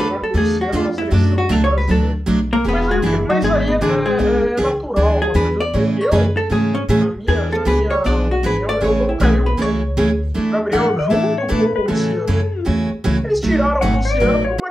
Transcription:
Already playing: F2
0.00 B4
0.22 A4, muted upright bass stroke
0.34 E2 D3 A3 D4 F4 G#4 A4
0.61 F#4
0.72 F2 D3 A3 D4 F4 A4
0.98 E4
1.10 F#2 B2 F#3 A3 D4 F#4
1.38 F#4
1.49 C#2 B2 F#3 A3 D4 F#4 A4
1.64 C#5
1.78 B4
1.88 D2 B2 F#3 A3 D4 F#4 A4
2.26 B1 B2 F#3 A3 D4 F#4
2.53 A#3 A#4
2.64 E1 E3 B3 D4 G#4 B4
2.68 B3
2.91 G#3 G#4
3.02 F#1 E3 B3 D4 G#4
3.06 E4
3.30 F#3 F#4, muted upright bass stroke
3.41 G#1 E3 G#3 B3 D4 G#4
3.67 B2 B3
3.81 A1 D3 E3 B3 D4 G#4
4.06 G#3 G#4
4.18 B1 E3 B3 D4 G#4
4.45 muted upright bass stroke
4.57 C#2 E3 B3 D4 G#4
4.84 muted upright bass stroke
4.96 D2 E3 B3 D4 G#4
5.22 G#4
5.34 E2 E3 B3 D4 G#4 B4
5.60 D5
5.73 A2 C#3 E3 A3 C#4 G#4 C#5
5.88 D5
6.01 C#5
6.11 F#2 C#3 E3 A3 C#4 G#4 B4
6.37 A4
6.50 G#2 C#3 E3 A3 C#4 G#4
6.75 C#4
6.88 A2 C#3 E3 A3 C#4 G#4
7.15 muted upright bass stroke
7.27 E2 E3 B3 D4 G#4
7.52 A4
7.65 C#2 E3 B3 D4 G#4 B4
7.90 C#5
8.04 B1 E3 B3 D4 G#4 D5
8.31 F#4
8.43 G#1 E3 B3 D4 G#4 B4
8.69 D5
8.81 A1 C#3 E3 A3 C#4 G#4 C#5
9.09 E4
9.20 B1 C#3 E3 A3 C#4 G#4
9.46 B4
9.57 C#2 C#3 E3 A3 C#4 G#4
9.62 C#5
9.97 D2 C#3 E3 A3 C#4 G#4
10.34 E2 E3 A3 D4 E4 A4
10.72 G#2 E3 A3 D4 E4 A4 F#5
10.99 E5, muted upright bass stroke
11.10 A2 E3 A3 D4 E4 A4
11.38 C#5
11.48 B2 E3 A3 D4 E4 A4 B4
11.76 B4, muted upright bass stroke
11.88 A2 C#3 E3 A3 C#4 F#4 A4
12.27 F#2 C#3 E3 A3 C#4 F#4
12.65 E2 C#3 E3 A3 C#4 F#4
12.93 muted upright bass stroke
13.04 C#2 C#3 E3 A3 C#4 F#4
13.42 B1 B2 F#3 A3 D#4 F#4
13.81 G#1 B2 F#3 A3 D#4 F#4 F#5
14.05 D5
14.20 A1 B2 F#3 A3 D#4 F#4
14.45 C#5

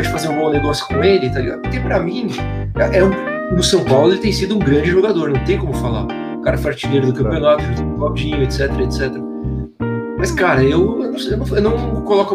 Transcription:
Already playing: B3 D4 F4 G4
0.05 F5
0.16 F3 B3 D4 G4
0.30 F#5
0.54 G1 G5
0.90 F2 F3 B3 D4 F4 G4 F5
1.29 G1
1.45 D#5
1.64 B1 F3 B3 D4 G4
1.83 B3 D4 F4 G4
2.38 G1 F3 B3 D4 G4
2.75 C2 A#3 C4 D#4 G4 A#4
3.02 C5
3.12 D#3 A#3 D4 G4
3.27 D#5
3.50 C2
3.86 A#2 D#3 A#3 D4 D#4 G4 A#4
4.24 C2
4.61 D#2 D#3 A#3 D4 G4
4.79 A#3 D4 D#4 G4
5.35 C2 D#3 A#3 D4 G4
5.72 C2 A#3 D4 D#4 F4
6.10 D#3 A#3 D4 G4
6.47 C2
6.83 A#2 D#3 A#3 D4 D#4 G4
7.22 C2
7.59 D#2 D#3 A#3 D4 G4
7.77 A#3 D4 D#4 G4
7.96 A#1
8.32 C2 D#3 A#3 D4 G4
8.68 C2 A#3 D4 D#4 G4
9.44 C2
9.80 A#2 A#3 D4 D#4 G4 A#4
10.18 C2 F4
10.39 C4
10.56 D#2 C4
10.72 A#3 D4 D#4 G4
11.30 C2
11.65 C2 A#3 D4 D#4 G4

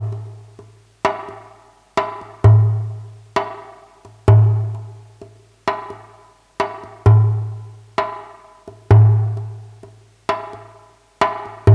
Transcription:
0.12 darbuka ka
0.59 darbuka ka
1.05 darbuka tek
1.29 darbuka ka
1.97 darbuka tek
2.21 darbuka ka
2.44 darbuka dum
3.36 darbuka tek
4.05 darbuka ka
4.28 darbuka dum
4.75 darbuka ka
5.21 darbuka ka
5.68 darbuka tek
5.90 darbuka ka
6.60 darbuka tek
6.84 darbuka ka
7.06 darbuka dum
7.98 darbuka tek
8.68 darbuka ka
8.91 darbuka dum
9.37 darbuka ka
9.83 darbuka ka
10.29 darbuka tek
10.53 darbuka ka
11.21 darbuka tek
11.45 darbuka ka
11.67 darbuka dum

